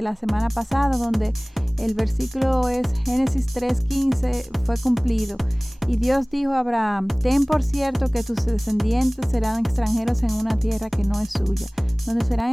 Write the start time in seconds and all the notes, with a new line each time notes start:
0.29 kick, closed hi-hat
0.40 closed hi-hat
0.50 open hi-hat
0.61 closed hi-hat
0.71 kick, closed hi-hat
0.83 closed hi-hat
0.93 open hi-hat
1.04 closed hi-hat
1.14 kick, closed hi-hat
1.25 closed hi-hat
1.35 open hi-hat
1.46 closed hi-hat
1.57 kick, closed hi-hat
1.67 closed hi-hat
1.78 open hi-hat
1.89 closed hi-hat
1.99 kick, closed hi-hat
2.10 closed hi-hat
2.20 open hi-hat
2.31 closed hi-hat
2.42 kick, closed hi-hat
2.53 closed hi-hat
2.63 open hi-hat
2.74 closed hi-hat
2.84 kick, closed hi-hat
2.95 closed hi-hat
3.06 open hi-hat
3.17 closed hi-hat
3.27 kick, closed hi-hat
3.38 closed hi-hat
3.48 open hi-hat
3.59 closed hi-hat
3.69 kick, closed hi-hat
3.80 closed hi-hat
3.91 open hi-hat
4.02 closed hi-hat
4.12 kick, closed hi-hat
4.23 closed hi-hat
4.33 open hi-hat
4.44 closed hi-hat
4.54 kick, closed hi-hat
4.65 closed hi-hat
4.76 open hi-hat
4.87 closed hi-hat
4.97 kick, closed hi-hat
5.08 closed hi-hat
5.18 open hi-hat
5.29 closed hi-hat
5.40 kick, closed hi-hat
5.51 closed hi-hat
5.61 open hi-hat
5.72 closed hi-hat
5.82 kick, closed hi-hat
5.93 closed hi-hat
6.03 open hi-hat
6.14 closed hi-hat
7.10 kick, closed hi-hat
7.21 closed hi-hat
7.31 open hi-hat
7.42 closed hi-hat
7.52 kick, closed hi-hat
7.63 closed hi-hat
7.74 open hi-hat
7.85 closed hi-hat
7.95 kick, closed hi-hat
8.06 closed hi-hat
8.16 open hi-hat
8.27 closed hi-hat
8.37 kick, closed hi-hat
8.48 closed hi-hat
8.59 open hi-hat
8.70 closed hi-hat
8.80 kick, closed hi-hat
8.91 closed hi-hat
9.01 open hi-hat
9.12 closed hi-hat
9.22 kick, closed hi-hat
9.33 closed hi-hat
9.44 open hi-hat
9.55 closed hi-hat
9.65 kick, closed hi-hat
9.76 closed hi-hat
9.86 open hi-hat
9.97 closed hi-hat
10.08 kick, closed hi-hat
10.19 closed hi-hat
10.29 open hi-hat
10.40 closed hi-hat
10.50 kick, closed hi-hat
10.61 closed hi-hat
10.71 open hi-hat
10.82 closed hi-hat
10.93 kick, closed hi-hat
11.04 closed hi-hat
11.14 open hi-hat
11.25 closed hi-hat
11.35 kick, closed hi-hat
11.46 closed hi-hat
11.57 open hi-hat
11.68 closed hi-hat
11.78 kick, closed hi-hat
11.89 closed hi-hat
11.99 open hi-hat
12.10 closed hi-hat
12.20 kick, closed hi-hat
12.31 closed hi-hat